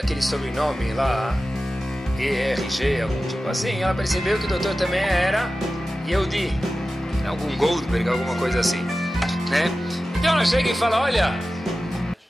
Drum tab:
CC |----------------|----------------|x---------------|----------------|
HH |o-o-o-o-o-o-o-o-|o-o-o-o---------|--x-x-x-x-x-x-x-|x-x-x-x-x-x-x-x-|
SD |----------------|----o---oo------|----o-------o---|----o-------o---|
T1 |----------------|-----------o----|----------------|----------------|
T2 |----------------|------------o---|----------------|----------------|
FT |----------------|--------------oo|----------------|----------------|
BD |o-----o-o-o-----|o-----o-o-------|o--o----o-------|o--o----o-----o-|

CC |----------------|----------------|
HH |x-x-x-x-x-x-x-x-|x-x-x-x-x-x-x-x-|
SD |----o-------o--o|----o-------o---|
T1 |----------------|----------------|
T2 |----------------|----------------|
FT |----------------|----------------|
BD |---o----o-------|o--o----o-------|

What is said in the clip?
aquele sobrenome lá, ERG, algum tipo assim. ela percebeu que o doutor também era Yehudi. Era algum Goldberg, alguma coisa assim. Né? Então ela chega e fala: Olha,